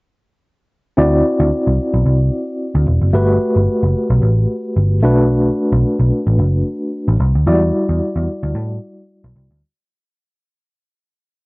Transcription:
0.97 1.21 D2 loud
0.97 3.10 C4 medium
0.97 3.10 E4 medium
0.97 3.10 F#4 medium
0.97 3.10 D5 medium
1.40 1.50 D2 loud
1.67 1.77 C2 medium
1.94 2.04 B1 medium
2.06 2.29 C2 medium
2.75 2.85 D2 medium
2.87 3.00 E1 medium
3.02 3.12 F#1 medium
3.14 3.37 G1 loud
3.14 4.99 A3 medium
3.14 4.99 F#4 medium
3.14 5.00 G4 medium
3.14 5.00 B4 medium
3.56 3.66 G1 loud
3.83 3.93 F#1 medium
4.10 4.20 B1 loud
4.22 4.45 A1 medium
4.76 5.03 G1 medium
5.03 5.49 B1 loud
5.03 7.15 A3 medium
5.03 7.16 D4 medium
5.03 7.16 F#4 medium
5.03 7.16 B4 medium
5.72 5.82 B1 loud
5.99 6.10 B1 medium
6.27 6.37 A1 medium
6.38 6.61 F#1 loud
7.08 7.18 A1 medium
7.20 7.32 C2 medium
7.35 7.45 D2 medium
7.46 7.70 E2 loud
7.46 7.54 F#3 medium
7.46 9.59 E4 medium
7.46 9.59 F#4 medium
7.46 9.59 D5 medium
7.53 9.62 G3 medium
7.89 7.99 E2 medium
8.16 8.26 E2 medium
8.43 8.53 D2 loud
8.55 8.78 A2 loud
9.24 9.34 B1 medium
9.36 9.49 C2 medium
9.51 9.61 D2 medium

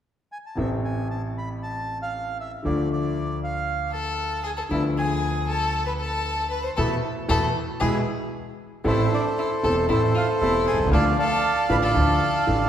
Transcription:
0.32 0.38 G#5 medium
0.46 0.58 A5 soft
0.55 2.54 A1 soft
0.55 2.55 A1 medium
0.55 2.55 A2 soft
0.55 2.54 C3 soft
0.55 2.54 E3 soft
0.55 2.55 A3 soft
0.55 0.70 E5 medium
0.60 2.56 C4 soft
0.84 1.08 G#5 medium
1.11 1.22 A5 medium
1.38 1.49 B5 medium
1.63 1.99 A5 medium
2.02 2.38 F5 medium
2.40 2.52 E5 medium
2.63 4.61 D2 soft
2.63 4.61 D2 medium
2.63 2.64 D3 soft
2.63 4.61 D3 soft
2.63 4.61 F3 soft
2.63 4.61 A3 soft
2.63 4.62 F4 soft
2.63 2.89 D5 medium
2.93 3.40 D5 medium
3.44 3.91 F5 medium
3.92 4.41 A4 medium
3.92 4.47 A5 medium
4.43 4.50 G#4 medium
4.43 4.52 G#5 medium
4.57 4.63 A4 medium
4.57 4.65 A5 medium
4.71 6.67 D2 medium
4.71 6.67 D3 medium
4.71 6.67 F3 soft
4.71 6.68 B3 soft
4.71 4.82 E4 medium
4.71 6.68 F4 soft
4.71 4.85 E5 medium
4.97 5.45 G#4 medium
4.97 5.51 G#5 medium
5.48 5.84 A4 medium
5.48 5.85 A5 medium
5.86 5.92 B4 medium
5.86 5.93 B5 medium
5.99 6.48 A4 medium
5.99 6.54 A5 medium
6.50 6.62 B4 medium
6.50 6.64 B5 medium
6.63 6.69 C5 medium
6.63 6.72 C6 medium
6.77 6.97 E2 medium
6.77 6.94 B2 medium
6.77 6.94 E3 medium
6.77 6.95 A3 medium
6.77 6.94 A4 medium
6.77 6.95 E5 medium
6.77 6.96 A5 medium
6.77 6.96 B5 medium
7.28 7.49 E2 medium
7.28 7.46 B2 medium
7.28 7.45 E3 medium
7.28 7.46 A3 medium
7.28 7.46 A4 medium
7.28 7.47 E5 medium
7.28 7.47 A5 medium
7.28 7.47 B5 medium
7.80 8.01 E2 medium
7.80 7.98 B2 medium
7.80 7.98 E3 medium
7.80 7.98 G#3 medium
7.80 7.97 G#4 medium
7.80 7.98 E5 medium
7.80 7.98 G#5 medium
7.80 7.98 B5 medium
8.84 9.07 A1 medium
8.84 9.07 A2 medium
8.84 9.07 E3 medium
8.84 9.07 A3 medium
8.84 9.07 C4 medium
8.84 9.10 E4 medium
8.84 9.07 A4 medium
8.84 9.86 A4 soft
8.84 9.86 C5 soft
8.84 9.11 E5 medium
9.12 9.24 D4 medium
9.12 9.25 D5 medium
9.39 9.50 E4 medium
9.39 9.50 E5 medium
9.63 9.85 E1 soft
9.63 9.85 E1 medium
9.63 9.85 E2 soft
9.63 9.85 E3 soft
9.63 9.85 A3 soft
9.63 9.85 C4 soft
9.63 9.76 A4 medium
9.63 9.86 A4 medium
9.63 9.77 A5 medium
9.88 10.11 A1 medium
9.88 10.11 A2 medium
9.88 10.11 E3 soft
9.88 10.11 A3 soft
9.88 10.11 C4 soft
9.88 10.01 E4 medium
9.88 10.11 A4 soft
9.88 10.89 A4 soft
9.88 10.90 C5 medium
9.88 10.03 E5 medium
10.15 10.27 F4 medium
10.15 10.29 F5 medium
10.41 10.63 E1 medium
10.41 10.63 E2 medium
10.41 10.63 E3 soft
10.41 10.63 A3 soft
10.41 10.63 C4 soft
10.41 10.65 E4 medium
10.41 10.63 A4 soft
10.41 10.65 E5 medium
10.67 10.78 G#4 medium
10.67 10.79 G#5 medium
10.73 10.79 B1 soft
10.79 10.86 C2 medium
10.79 10.85 C2 medium
10.86 10.91 C#2 medium
10.86 10.93 C#2 medium
10.91 11.14 D2 medium
10.91 11.14 D3 medium
10.91 11.14 F3 medium
10.91 11.14 A3 soft
10.91 11.14 F4 medium
10.91 11.05 A4 medium
10.91 11.18 D5 medium
10.91 11.18 F5 medium
10.91 11.05 A5 medium
11.19 11.67 A4 medium
11.19 11.84 D5 medium
11.19 11.83 F5 medium
11.19 11.67 A5 medium
11.69 11.91 A1 medium
11.69 11.91 A2 medium
11.69 11.91 D3 soft
11.69 11.91 F3 soft
11.69 11.91 A3 soft
11.69 11.91 F4 soft
11.69 11.75 B4 medium
11.69 11.77 B5 loud
11.82 12.68 A4 medium
11.82 12.69 D5 medium
11.82 12.69 F5 medium
11.82 12.69 A5 medium
11.94 12.17 D2 medium
11.94 12.17 D3 medium
11.94 12.17 F3 soft
11.94 12.16 A3 soft
11.94 12.17 F4 medium
12.47 12.69 A1 soft
12.47 12.69 A1 medium
12.47 12.68 A2 medium
12.47 12.69 D3 soft
12.47 12.69 F3 soft
12.47 12.68 A3 soft
12.47 12.69 F4 medium

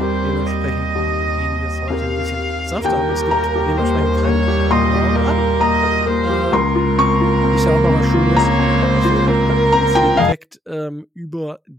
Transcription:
0.00 0.95 D#2 soft
0.00 2.84 D#2 medium
0.00 1.88 G3 medium
0.00 0.90 C4 soft
0.00 0.91 G4 soft
0.00 0.91 A#4 soft
0.00 0.48 C5 medium
0.46 1.89 D#5 medium
0.95 1.86 D#2 soft
1.88 2.81 C4 soft
1.88 2.81 G4 soft
1.88 2.81 A#4 soft
1.88 2.84 F5 medium
2.83 4.66 D#2 medium
2.83 6.54 D#2 medium
2.83 6.48 G3 medium
2.83 3.79 A#4 medium
2.83 3.29 G5 medium
3.09 3.46 G4 medium
3.31 3.69 A#4 medium
3.31 4.66 A#5 medium
3.55 3.92 G4 medium
3.78 4.15 A#3 medium
3.78 4.26 C5 medium
4.01 4.38 A#4 medium
4.24 4.62 A#3 medium
4.24 4.73 C#5 medium
4.48 4.84 G4 medium
4.70 5.07 A#2 medium
4.70 5.17 D#5 medium
4.70 5.58 C6 medium
4.94 5.30 G4 medium
5.16 5.52 A#4 medium
5.16 5.62 A#4 medium
5.38 5.75 G4 medium
5.60 5.97 A#3 medium
5.60 6.09 D#5 medium
5.60 6.49 A#5 loud
5.83 6.20 A#4 medium
6.06 6.43 A#3 medium
6.06 6.55 C5 medium
6.29 6.53 G4 medium
6.52 8.32 C#2 medium
6.52 10.19 C#2 medium
6.52 10.13 A#3 loud
6.52 8.35 A#4 medium
6.52 6.95 C6 medium
6.75 7.12 F4 medium
6.98 7.35 C4 medium
6.98 8.32 C#6 loud
7.21 7.58 F4 medium
7.44 7.81 C4 medium
7.66 8.03 A#4 medium
7.90 8.26 C4 medium
8.14 8.50 F4 medium
8.36 10.13 C#2 medium
8.36 8.83 C#5 medium
8.36 9.68 A#5 loud
8.59 8.95 C4 medium
8.82 9.30 C5 medium
8.82 9.18 C5 medium
9.05 9.41 F4 medium
9.27 9.63 C4 medium
9.27 10.20 A#4 loud
9.49 9.86 A#4 medium
9.72 10.09 C4 medium
9.72 9.93 A#5 loud
9.95 10.18 F4 medium
9.95 10.16 G5 loud
10.17 10.32 F1 medium
10.17 10.32 F2 medium
10.17 10.32 G#3 loud
10.17 10.32 G#4 loud
10.17 10.32 F5 loud

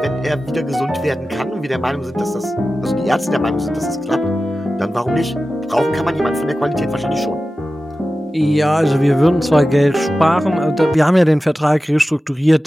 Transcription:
0.00 0.71 F#4 medium
0.00 0.71 A#4 medium
0.00 0.42 D#5 loud
0.05 0.41 C2 medium
0.47 0.75 A#3 medium
0.47 0.75 C4 soft
0.47 0.75 D#4 medium
0.73 0.87 F#5 medium
0.89 1.25 F2 medium
0.89 1.69 C#5 medium
0.89 1.69 D#5 medium
0.89 1.53 A5 medium
1.30 1.59 A3 soft
1.30 1.59 C#4 soft
1.30 1.59 D#4 soft
1.30 1.59 F4 medium
1.73 2.09 F2 medium
2.15 2.43 F3 soft
2.15 2.43 G3 soft
2.15 2.43 G#3 soft
2.15 2.44 D#4 medium
2.15 2.39 G#4 medium
2.44 2.57 F4 medium
2.57 2.92 C2 medium
2.57 2.98 G3 medium
2.57 2.84 G#3 medium
2.57 2.82 D#4 medium
2.85 3.37 D#3 medium
2.85 2.97 G#3 medium
2.85 3.23 C4 medium
2.99 3.26 F3 soft
2.99 3.27 G3 soft
2.99 3.26 G#3 soft
2.99 3.27 D#4 medium
3.27 3.80 F3 medium
3.27 4.05 G#3 medium
3.27 3.65 D4 medium
3.39 3.76 D2 medium
3.39 3.75 D3 medium
3.68 3.81 D#4 medium
3.81 4.10 F3 medium
3.81 4.10 C4 soft
3.81 4.10 D4 medium
3.81 3.89 F4 medium
4.11 4.64 B3 medium
4.11 4.89 E4 loud
4.23 4.59 G2 medium
4.65 4.93 G3 soft
4.65 4.94 B3 soft
4.65 4.94 F4 medium
5.06 5.43 C2 medium
5.06 5.48 A#3 medium
5.06 5.14 F4 loud
5.36 5.41 D#4 medium
5.49 5.77 A#3 medium
5.49 5.77 C4 soft
5.49 5.76 D#4 medium
5.77 6.18 D#4 medium
5.77 6.18 G4 medium
5.77 6.15 A#4 loud
5.91 6.27 G1 medium
6.20 6.30 A#3 medium
6.20 6.31 D#4 medium
6.20 6.61 G4 loud
6.32 6.60 A#3 soft
6.32 6.60 C4 soft
6.32 6.61 D#4 medium
6.61 6.74 F4 medium
6.74 7.10 A#1 medium
6.74 7.02 G#3 medium
6.74 7.15 C4 medium
6.74 6.81 D#4 medium
7.03 7.14 G#3 medium
7.03 7.15 C#4 medium
7.03 7.99 F4 medium
7.16 7.44 G#3 soft
7.16 7.44 A#3 soft
7.16 7.44 C4 soft
7.16 7.44 C#4 medium
7.57 7.94 D#2 medium
7.99 8.28 G3 soft
7.99 8.28 C4 soft
7.99 8.28 C#4 soft
7.99 8.28 D#4 soft
7.99 8.28 F4 medium
8.41 8.77 G#2 medium
8.83 9.11 G#3 medium
8.83 9.11 C4 soft
8.83 9.09 F4 medium
8.83 9.11 G4 medium
9.11 9.24 F4 medium
9.25 9.61 D#2 medium
9.25 9.53 D#3 medium
9.25 9.51 C4 medium
9.25 9.31 D#4 medium
9.39 9.52 B3 medium
9.52 10.06 D#3 medium
9.52 10.06 F3 medium
9.52 9.64 C4 medium
9.64 9.94 G#3 soft
9.64 9.94 C4 soft
9.94 10.48 A#3 medium
9.94 10.74 C#4 medium
9.94 10.37 G4 loud
10.07 10.44 G2 medium
10.37 10.51 D#4 medium
10.48 10.77 G3 medium
10.48 10.78 A#3 soft
10.48 10.51 F4 medium
10.52 10.76 F4 loud
10.79 10.94 E4 medium
10.79 10.94 G4 medium
10.79 10.94 A#4 loud
10.91 10.94 C2 medium

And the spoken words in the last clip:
Wenn er wieder gesund werden kann und wir der Meinung sind, dass das, also die Ärzte der Meinung sind, dass das klappt, dann warum nicht? Brauchen kann man jemanden von der Qualität wahrscheinlich schon. Ja, also wir würden zwar Geld sparen, wir haben ja den Vertrag restrukturiert.